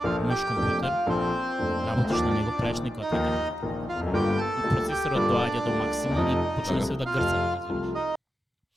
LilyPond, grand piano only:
\new Staff \with { instrumentName = "Grand piano" } { \clef bass \time 4/4 \key bes \major \tempo 4 = 118 <bes,, bes, f bes d' a'>8 r8 <f,, f, f bes d' a'>8 r8 <bes,, bes, f bes d' a'>8 r8 <f,, f, f bes d' a'>8 r32 c,32 des,32 d,32 | <ees, ees f bes f'>8 r8 <bes,, bes, ees f bes f'>8 r8 <ees, ees f bes f'>8 r8 <bes,, bes, ees f bes f'>8 r32 e,32 f,32 ges,32 | <g,, g, d g bes f'>8 r8 <d, d g bes f'>8 r8 <g,, g, d g bes f'>8 r8 <d, d g bes f'>8 r32 d,32 ees,32 e,32 | <f, c f a f'>8 r8 <c, c f a f'>8 r8 <f, c f a f'>8 r8 <c, c f a f'>8 r8 | }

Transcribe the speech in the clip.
имаш компјутер, работиш на него, правиш некоја трака, та да да да да да, да и процесорот доаѓа до максимум и почне Така. се да грцаме, разбираш.